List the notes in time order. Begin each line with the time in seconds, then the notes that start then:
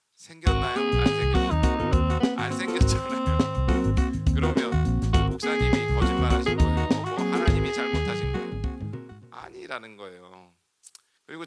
0.46 G#1 G#2 D#3 C4 F#4 A#4, kick, closed hi-hat
0.64 closed hi-hat
0.76 A#3 C4 G#4, closed hi-hat
0.92 B1, closed hi-hat
1.05 G#2 D#3, snare
1.21 C2, closed hi-hat
1.34 F#3 A#3 C4 F#4 A#4, kick, open hi-hat
1.50 D#2 A#3 C4 D#4, closed hi-hat
1.63 A#3 C4 F#4 A#4, kick, closed hi-hat
1.79 G#2 D#3 C4 F#4 A#4, muted fingered electric bass stroke, closed hi-hat
1.92 D#2 A#3 C4, kick, closed hi-hat
2.10 F#4, closed hi-hat
2.20 A#3 B3 C4, snare
2.38 G#2 D#3 F#4, closed hi-hat
2.50 A#3 C4, closed hi-hat
2.68 C4 F#4 A#4, snare, closed hi-hat
2.80 G#1 G#2 D#3 C4 F#4 A#4, kick, closed hi-hat
2.98 closed hi-hat
3.09 A#3 C4, closed hi-hat
3.26 D#2, closed hi-hat
3.39 G#2 D#3, snare
3.55 C2, closed hi-hat
3.68 F#3 A#3 C4 F#4 A#4, kick, open hi-hat
3.84 G#1 A#3 C4, closed hi-hat
3.97 A#3 C4 F#4, kick, closed hi-hat
4.13 G#2 D#3, muted fingered electric bass stroke, closed hi-hat
4.26 D#2 A#3 C4, kick, closed hi-hat
4.42 C4 F#4 C5, closed hi-hat
4.55 A#3 C4 F#4 A#4, snare
4.71 D#2 G#2 D#3 F#4, closed hi-hat
4.85 A#1 A#3 C4, closed hi-hat
5.02 A1, snare, closed hi-hat
5.13 G#1 G#2 D#3 C4 F#4 A#4, kick, closed hi-hat
5.31 closed hi-hat
5.43 A#3 C4 G#4, closed hi-hat
5.59 B1, closed hi-hat
5.72 G#2 D#3, snare
5.88 C2, closed hi-hat
6.01 F#3 A#3 C4 F#4 A#4, kick, open hi-hat
6.18 D#2 A#3 C4, closed hi-hat
6.30 A#3 C4 F#4 A#4, kick, closed hi-hat
6.46 G#2 D#3 C4 F#4 G#4 A#4, muted fingered electric bass stroke, closed hi-hat
6.58 D#2 A#3 C4 D#4, kick, closed hi-hat
6.77 F#4, closed hi-hat
6.89 G#2 D#3, snare
7.04 F#4, closed hi-hat
7.17 F#3 A#3 C4 G#4, closed hi-hat
7.34 A#3 C4 F#4 A#4, snare, closed hi-hat
7.45 G#1 G#2 D#3 C4 F#4 G#4 A#4, kick, snare
7.65 snare
7.76 A#3 C4
7.93 D#2, snare
8.05 G#2 D#3, high tom
8.23 C2
8.34 F#3 A#3 C4 F#4 A#4, high tom
8.51 G#1 A#3 C4, mid tom
8.64 A#3 C4 F#4, kick
8.81 G#2 D#3, mid tom
8.93 A#3 C4 F#4 A#4, mid tom
9.09 G#2 F#4
9.22 A#3 C4 F#4 A#4, mid tom
9.39 B1 G#2 D#3 F#4, floor tom
9.52 A#1 A#3 C4, floor tom
9.68 A1, floor tom